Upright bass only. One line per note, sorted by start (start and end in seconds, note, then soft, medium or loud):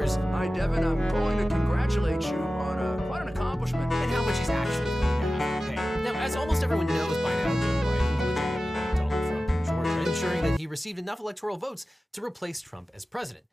0.01 0.36 A1 medium
0.38 0.56 F#1 medium
0.57 1.44 E1 medium
1.50 2.02 B1 medium
2.05 2.92 D2 medium
2.98 3.33 A1 medium
3.35 3.53 F#1 medium
3.54 4.41 E1 medium
4.46 4.98 B1 medium
5.02 5.89 D2 loud
5.95 6.47 D2 medium
6.51 7.38 E2 medium
7.43 7.95 B1 loud
7.99 8.86 D2 medium
8.92 9.44 D2 medium
9.48 10.35 E2 loud
10.41 10.57 B1 medium